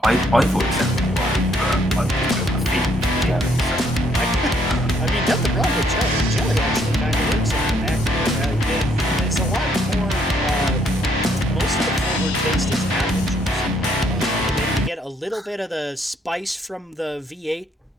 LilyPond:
<<
  \new Staff \with { instrumentName = "Distorted electric guitar" } { \clef bass \time 4/4 \key b \minor \tempo 4 = 161 <b,, fis, b,>8 <b,, fis,>8 <b,, fis,>8 <c, g, c>8 <b,, fis,>8 <b,, fis,>8 <b,, fis, b,>8 <b,, fis,>8 | <b,, fis, b,>8 <b,, fis,>8 <b,, fis,>8 <c, g, c>8 <b,, fis,>8 <b,, fis,>8 <b,, fis, b,>8 <b,, fis,>8 | <e, b, e>8 <e, b,>8 <e, b,>8 <eis, c eis>8 <e, b,>8 <e, b,>8 <ais, eis ais>8 <eis, c eis>8 | <e, b, e>8 <e, b,>8 <e, b,>8 <eis, c eis>8 <e, b,>8 <e, b,>8 <ais, eis ais>8 <eis, c eis>8 |
<d, a, d>8 <d, a,>8 <d, a,>8 <d, a, d>8 <d, a,>8 <d, a,>8 <d, a, d>8 <d, a,>8 | <d, a, d>8 <d, a,>8 <d, a,>8 <d, a, d>8 <d, a,>8 <d, a,>8 <d, a, d>8 <d, a,>8 | <b,, fis, b,>8 <b,, fis,>8 <b,, fis,>8 <c, g, c>8 <b,, fis,>8 <b,, fis,>8 <eis, c eis>8 <c, g, c>8 | <b,, fis, b,>8 <b,, fis,>8 <b,, fis,>8 <c, g, c>8 <b,, fis,>8 <b,, fis,>8 <eis, c eis>8 <c, g, c>8 |
<b,, fis, b,>8 <b,, fis,>8 <b,, fis, b,>8 <b,, fis,>8 <b,, fis,>8 <b,, fis, b,>8 <b,, fis,>8 <b,, fis,>8 | <b,, fis, b,>8 <b,, fis,>8 <b,, fis, b,>8 <b,, fis,>8 <a, e a>8 <a, e a>8 <c, g, c>8 <c, g,>8 | }
  \new Staff \with { instrumentName = "Distorted electric guitar" } { \clef bass \time 4/4 \key b \minor <b,, fis, b,>8 <b,, fis,>8 <b,, fis,>8 <c, g, c>8 <b,, fis,>8 <b,, fis,>8 <b,, fis, b,>8 <b,, fis,>8 | <b,, fis, b,>8 <b,, fis,>8 <b,, fis,>8 <c, g, c>8 <b,, fis,>8 <b,, fis,>8 <b,, fis, b,>8 <b,, fis,>8 | <e, b, e>8 <e, b,>8 <e, b,>8 <eis, c eis>8 <e, b,>8 <e, b,>8 <ais, eis ais>8 <eis, c eis>8 | <e, b, e>8 <e, b,>8 <e, b,>8 <eis, c eis>8 <e, b,>8 <e, b,>8 <ais, eis ais>8 <eis, c eis>8 |
<d, a, d>8 <d, a,>8 <d, a,>8 <d, a, d>8 <d, a,>8 <d, a,>8 <d, a, d>8 <d, a,>8 | <d, a, d>8 <d, a,>8 <d, a,>8 <d, a, d>8 <d, a,>8 <d, a,>8 <d, a, d>8 <d, a,>8 | <b,, fis, b,>8 <b,, fis,>8 <b,, fis,>8 <c, g, c>8 <b,, fis,>8 <b,, fis,>8 <eis, c eis>8 <c, g, c>8 | <b,, fis, b,>8 <b,, fis,>8 <b,, fis,>8 <c, g, c>8 <b,, fis,>8 <b,, fis,>8 <eis, c eis>8 <c, g, c>8 |
<b,, fis, b,>8 <b,, fis,>8 <b,, fis, b,>8 <b,, fis,>8 <b,, fis,>8 <b,, fis, b,>8 <b,, fis,>8 <b,, fis,>8 | <b,, fis, b,>8 <b,, fis,>8 <b,, fis, b,>8 <b,, fis,>8 <a, e a>8 <a, e a>8 <c, g, c>8 <c, g,>8 | }
  \new Staff \with { instrumentName = "Picked electric bass" } { \clef bass \time 4/4 \key b \minor b,,,8 b,,,8 b,,,8 c,,8 b,,,8 b,,,8 b,,,8 b,,,8 | b,,,8 b,,,8 b,,,8 c,,8 b,,,8 b,,,8 b,,,8 b,,,8 | e,,8 e,,8 e,,8 eis,,8 e,,8 e,,8 ais,,8 eis,,8 | e,,8 e,,8 e,,8 eis,,8 e,,8 e,,8 ais,,8 eis,,8 |
d,,8 d,,8 d,,8 d,,8 d,,8 d,,8 d,,8 d,,8 | d,,8 d,,8 d,,8 d,,8 d,,8 d,,8 d,,8 d,,8 | b,,,8 b,,,8 b,,,8 c,,8 b,,,8 b,,,8 eis,,8 c,,8 | b,,,8 b,,,8 b,,,8 c,,8 b,,,8 b,,,8 eis,,8 c,,8 |
b,,,8 fis,,8 b,,,8 b,,,8 b,,,8 a,,8 d,,4 | b,,,8 b,,,8 b,,,8 b,,,8 a,,8 cis,,8 c,,8 a,,8 | }
  \new DrumStaff \with { instrumentName = "Drums" } \drummode { \time 4/4 <hho bd>8 bd8 <hho bd>8 bd8 <hho sn>8 bd8 <hho bd>8 bd8 | <hho bd>8 bd8 <hho bd>8 bd8 <hho sn>8 bd8 <hho bd>8 bd8 | <hho bd>8 bd8 <hho bd>8 bd8 <hho sn>8 bd8 <hho bd>8 bd8 | <hho bd>8 bd8 <hho bd>8 bd8 <hho sn>8 bd8 <hho bd>8 bd8 |
<cymc bd>8 bd8 <hho bd>8 bd8 <hho sn>8 bd8 <hho bd>8 bd8 | <hho bd>8 bd8 <hho bd>8 bd8 <hho sn>8 bd8 <hho bd>8 bd8 | <hho bd>8 bd8 <hho bd>8 bd8 <hho sn>8 bd8 <hho bd>8 bd8 | <hho bd>8 bd8 <hho bd>8 bd8 <hho sn>8 bd8 <hho bd>8 sn8 |
<cymc bd>4 hho8 bd8 <hho sn>8. bd16 <hho bd>8 bd8 | <hho bd>4 hho8 bd8 <hho sn>8. bd16 <hho bd>8 bd8 | }
>>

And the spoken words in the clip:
I I thought it sounded all right, but I'm just a bit of a fiend for jelly, so right? uh, I mean, nothing wrong with jelly. The jelly actually kind of works on the back there. Uh, yeah, there's a lot more. Uh, most of the forward taste is apple juice, uh, and then you get a little bit of the spice from the V8